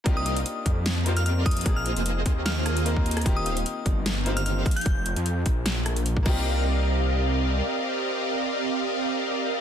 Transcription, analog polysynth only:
X:1
M:4/4
L:1/16
Q:"Swing 16ths" 1/4=150
K:Cm
V:1 name="Analog polysynth"
[CGBdef]2 [CGBdef] z6 z [CGBdef]4 [CGBde]2 | z2 [B,FAce]8 [B,FAce]3 [B,FAce] [B,FAce] z | [E,EGcf]2 [E,EGcf] z6 z [E,EGcf]4 A2 | z12 z2 [CGBdef]2- |
[CGBdef]16- | [CGBdef]16 |]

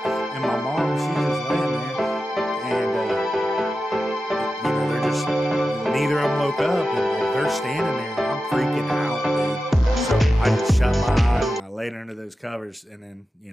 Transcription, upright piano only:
X:1
M:4/4
L:1/16
Q:"Swing 16ths" 1/4=124
K:Ador
V:1 name="Upright piano"
[A,EGAc] z2 [A,EGAd] z2 [D,DFAc]3 [D,DFAc] z2 [D,DFAc]2 z2 | [A,EGAc] z2 [A,EGAd] z2 [G,EGAB]3 [G,EGAB] z [G,EGAB]2 [A,EGAB] z2 | [A,EGAc] z2 [A,EGAd] z2 [D,DFAc]3 [D,DFAc] z [D,DFAc]2 [D,DFAc] z2 | [A,EGAc] z2 [A,EGAd] z2 [G,EGAB]3 [G,EGAB] z [G,EGAB]2 [A,EGAB] z2 |
[A,EGAc] z2 [A,EGAd] z2 [D,DFAc]3 [D,DFAc] z2 [D,DFAc]2 z2 | [A,EGAc] z2 [A,EGAd] z2 [G,EGAB]3 [G,EGAB] z [G,EGAB]2 [A,EGAB] z2 |]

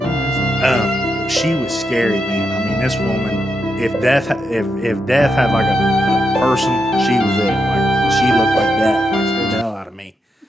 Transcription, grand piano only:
X:1
M:4/4
L:1/16
Q:1/4=51
K:C
V:1 name="Grand piano" clef=bass
C,, G,, G, E c E G, G,, C,, G, G,, E c E G, G,, | C,, G,, G, E c E G, G,, C,, G, G,, E c E G, G,, |]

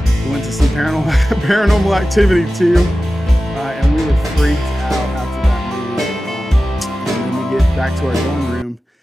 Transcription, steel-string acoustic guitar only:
X:1
M:4/4
L:1/8
Q:1/4=112
K:C
V:1 name="Steel-string acoustic guitar"
[A,,E,A,CEA] [A,CEA] [A,CEA] [A,CEA] [A,,E,A,CEA] [A,CEA] [A,CEA] [A,CEA] | [A,,E,A,CEA] [A,CEA] [A,CEA] [A,CEA] [A,,E,A,CEA] [A,CEA] [A,CEA] [A,CEA] | [C,E,G,DEc] [G,DEc] [C,E,G,DEc] [G,DEc] [G,DEc] [G,DEc] [C,E,G,DEc] [G,DEc] | [C,E,G,DEc] [G,DEc] [C,E,G,DEc] [G,DEc] [G,DEc] [G,DEc] [C,E,G,DEc] [G,DEc] |]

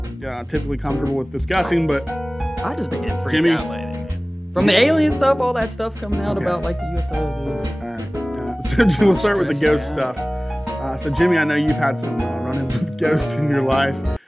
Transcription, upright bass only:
X:1
M:4/4
L:1/8
Q:"Swing" 1/4=118
K:Ebm
V:1 name="Upright bass" clef=bass
(3B,,, A,,, F,,, A,,,2 E,,2 D,,2 | E,,2 F,,2 G,, z E,,2 | F,,2 =G,,2 =E,,2 ^C,,2 | E,,2 =C,,2 B,,,2 (3=D,, B,,, =G,,, |
D,,2 C,,2 B,,,2 D,, z | =B,,,2 ^C,,2 A,,2 ^A,,2 | F,,2 A,,2 B,,2 G,,2 |]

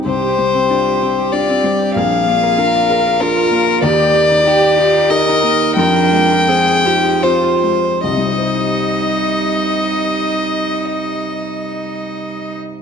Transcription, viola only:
X:1
M:3/4
L:1/8
Q:1/4=89
K:Cm
V:1 name="Viola"
G2 G4 | A2 B2 F2 | G2 G2 B2 | B2 A G F z |
E6- | E6 |]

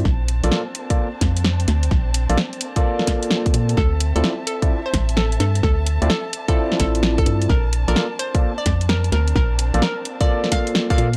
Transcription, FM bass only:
X:1
M:4/4
L:1/16
Q:"Swing 16ths" 1/4=129
K:Bblyd
V:1 name="FM bass" clef=bass
B,,,3 B,,, z6 F,,4 D,,2 | B,,,3 B,,, z8 z2 B,,2 | D,,3 D,, z6 A,,,4 G,,2 | D,,3 D,, z6 A,,,4 G,,2 |
B,,,3 B,,, z6 F,,4 D,,2 | B,,,3 B,,, z8 z2 B,,2 |]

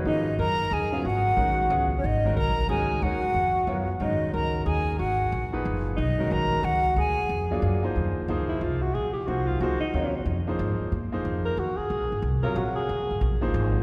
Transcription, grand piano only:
X:1
M:3/4
L:1/8
Q:"Swing" 1/4=182
K:G#dor
V:1 name="Grand piano"
[_E,^E,_A,^A,_D^D_G^GB]2 z3 [C,F,B,EG] | z2 [D,G,CFA]2 [C,F,B,EG] z | z [D,G,CFA] z2 [D,G,CFA]2 | [D,G,CFA] z3 [F,B,EAc] z |
[D,G,CFA]4- [D,G,CFA] z | z3 [A,,E,DGB]3 | z [D,G,CFA]3 z2 | z3 [F,A,=DEG]2 [E,A,^DG^B]- |
[K:Ebdor] [^E,^A,^D^G^B]2 [F,_B,_E_Ac]3 z | z2 [F,B,EAc]2 [F,B,EAc] z | [G,CFBd] z2 [F,B,EAc]3 | z [F,B,EAc]3 z2 |
z3 [C,G,FBd]3 | z3 [F,B,EAc]3 |]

